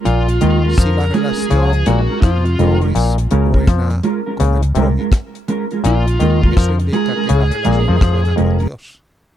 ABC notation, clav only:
X:1
M:4/4
L:1/16
Q:"Swing 16ths" 1/4=83
K:Bbm
V:1 name="Clav" clef=bass
B,,2 E,2 F,2 z2 D,2 B,, z F,2 F,,2 | B,,2 D,2 F,2 z2 D,2 C, z4 z | B,,2 E,2 F,2 z2 D, z B,, F, F,2 F,,2 |]